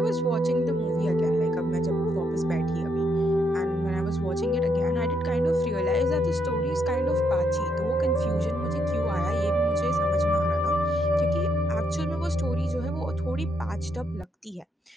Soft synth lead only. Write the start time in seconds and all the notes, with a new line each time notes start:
Already playing: B4
0.67 A4
1.90 G4
2.04 A4
2.09 G4
4.42 B4
5.65 B4
6.93 C5
8.15 D5